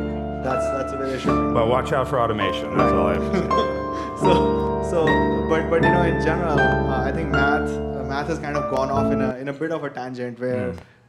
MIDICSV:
0, 0, Header, 1, 2, 480
1, 0, Start_track
1, 0, Key_signature, -1, "minor"
1, 0, Tempo, 791557
1, 780, Tempo, 742574
1, 1755, Time_signature, 4, 2, 24, 8
1, 2700, Tempo, 823045
1, 3180, Tempo, 750939
1, 4620, Tempo, 800000
1, 5100, Tempo, 849858
1, 5765, End_track
2, 0, Start_track
2, 0, Title_t, "Grand piano"
2, 0, Program_c, 0, 0
2, 0, Control_c, 0, 64, 127
2, 0, Note_on_c, 0, 38, 55
2, 0, Note_on_c, 0, 53, 50
2, 0, Note_on_c, 0, 62, 45
2, 0, Note_on_c, 0, 69, 48
2, 0, Note_on_c, 0, 77, 72
2, 0, Note_on_c, 0, 89, 93
2, 283, Note_off_c, 0, 77, 0
2, 305, Note_off_c, 0, 89, 0
2, 306, Note_on_c, 0, 88, 97
2, 312, Note_on_c, 0, 76, 72
2, 742, Note_off_c, 0, 38, 0
2, 746, Note_off_c, 0, 53, 0
2, 748, Note_off_c, 0, 62, 0
2, 752, Note_on_c, 0, 38, 56
2, 753, Note_off_c, 0, 69, 0
2, 757, Note_off_c, 0, 76, 0
2, 762, Note_on_c, 0, 53, 43
2, 768, Note_on_c, 0, 62, 46
2, 772, Note_on_c, 0, 69, 50
2, 779, Note_off_c, 0, 88, 0
2, 780, Note_on_c, 0, 86, 97
2, 783, Note_on_c, 0, 74, 68
2, 1489, Note_off_c, 0, 74, 0
2, 1507, Note_on_c, 0, 84, 84
2, 1513, Note_off_c, 0, 86, 0
2, 1515, Note_on_c, 0, 72, 64
2, 1714, Note_off_c, 0, 38, 0
2, 1719, Note_off_c, 0, 53, 0
2, 1722, Note_off_c, 0, 62, 0
2, 1725, Note_off_c, 0, 69, 0
2, 1727, Note_on_c, 0, 38, 61
2, 1734, Note_on_c, 0, 55, 55
2, 1739, Note_off_c, 0, 72, 0
2, 1739, Note_on_c, 0, 64, 50
2, 1748, Note_on_c, 0, 70, 49
2, 1751, Note_off_c, 0, 84, 0
2, 1752, Note_on_c, 0, 86, 107
2, 1756, Note_on_c, 0, 74, 76
2, 1766, Control_c, 0, 64, 0
2, 1876, Control_c, 0, 64, 127
2, 2200, Note_off_c, 0, 74, 0
2, 2215, Note_on_c, 0, 84, 107
2, 2224, Note_off_c, 0, 86, 0
2, 2226, Note_on_c, 0, 72, 77
2, 2657, Note_off_c, 0, 38, 0
2, 2664, Note_off_c, 0, 55, 0
2, 2667, Note_off_c, 0, 64, 0
2, 2667, Note_on_c, 0, 38, 65
2, 2671, Note_off_c, 0, 70, 0
2, 2675, Note_off_c, 0, 72, 0
2, 2680, Note_on_c, 0, 55, 51
2, 2685, Note_on_c, 0, 64, 49
2, 2693, Note_on_c, 0, 82, 101
2, 2695, Note_off_c, 0, 84, 0
2, 2703, Note_on_c, 0, 70, 72
2, 3142, Note_off_c, 0, 38, 0
2, 3151, Note_on_c, 0, 38, 63
2, 3156, Note_off_c, 0, 64, 0
2, 3157, Note_off_c, 0, 55, 0
2, 3158, Note_off_c, 0, 70, 0
2, 3165, Note_on_c, 0, 55, 53
2, 3165, Note_on_c, 0, 64, 59
2, 3175, Note_on_c, 0, 94, 107
2, 3177, Note_off_c, 0, 82, 0
2, 3177, Note_on_c, 0, 70, 56
2, 3187, Note_on_c, 0, 82, 89
2, 3632, Note_off_c, 0, 55, 0
2, 3638, Note_off_c, 0, 38, 0
2, 3638, Note_on_c, 0, 37, 70
2, 3641, Note_on_c, 0, 55, 55
2, 3642, Note_off_c, 0, 64, 0
2, 3647, Note_off_c, 0, 82, 0
2, 3652, Note_on_c, 0, 64, 54
2, 3653, Note_off_c, 0, 70, 0
2, 3659, Note_on_c, 0, 69, 56
2, 3659, Note_on_c, 0, 93, 110
2, 3666, Note_off_c, 0, 94, 0
2, 3670, Note_on_c, 0, 81, 89
2, 3679, Control_c, 0, 64, 0
2, 3766, Control_c, 0, 64, 127
2, 4100, Note_off_c, 0, 37, 0
2, 4105, Note_off_c, 0, 55, 0
2, 4109, Note_on_c, 0, 37, 64
2, 4112, Note_off_c, 0, 64, 0
2, 4112, Note_off_c, 0, 81, 0
2, 4114, Note_on_c, 0, 55, 51
2, 4118, Note_off_c, 0, 69, 0
2, 4122, Note_on_c, 0, 64, 55
2, 4130, Note_on_c, 0, 69, 54
2, 4132, Note_off_c, 0, 93, 0
2, 4137, Note_on_c, 0, 91, 100
2, 4142, Note_on_c, 0, 79, 83
2, 4592, Note_off_c, 0, 37, 0
2, 4595, Note_off_c, 0, 55, 0
2, 4598, Note_off_c, 0, 64, 0
2, 4598, Note_off_c, 0, 79, 0
2, 4599, Note_on_c, 0, 38, 55
2, 4603, Note_off_c, 0, 69, 0
2, 4610, Note_on_c, 0, 57, 45
2, 4615, Note_on_c, 0, 62, 43
2, 4621, Note_off_c, 0, 91, 0
2, 4622, Note_on_c, 0, 69, 48
2, 4622, Note_on_c, 0, 89, 97
2, 4630, Note_on_c, 0, 77, 70
2, 4631, Control_c, 0, 64, 0
2, 4745, Control_c, 0, 64, 127
2, 5318, Note_off_c, 0, 77, 0
2, 5335, Note_on_c, 0, 86, 74
2, 5337, Note_off_c, 0, 89, 0
2, 5340, Note_on_c, 0, 74, 59
2, 5545, Note_off_c, 0, 38, 0
2, 5549, Note_off_c, 0, 57, 0
2, 5549, Note_on_c, 0, 33, 45
2, 5552, Note_off_c, 0, 62, 0
2, 5556, Note_off_c, 0, 69, 0
2, 5557, Note_on_c, 0, 57, 37
2, 5562, Note_on_c, 0, 61, 38
2, 5563, Note_off_c, 0, 74, 0
2, 5569, Note_on_c, 0, 69, 37
2, 5570, Note_on_c, 0, 88, 77
2, 5577, Note_off_c, 0, 86, 0
2, 5578, Note_on_c, 0, 76, 57
2, 5588, Control_c, 0, 64, 0
2, 5683, Control_c, 0, 64, 127
2, 5765, Note_off_c, 0, 33, 0
2, 5765, Note_off_c, 0, 57, 0
2, 5765, Note_off_c, 0, 61, 0
2, 5765, Note_off_c, 0, 69, 0
2, 5765, Note_off_c, 0, 76, 0
2, 5765, Note_off_c, 0, 88, 0
2, 5765, End_track
0, 0, End_of_file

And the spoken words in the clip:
That's, that's the way they should be. Well, watch out for automation. That's Right. all I have to say. Yeah. So, so, but, but you know, in general, uh, I think math, uh, math has kind of gone off in a, in a bit of a tangent where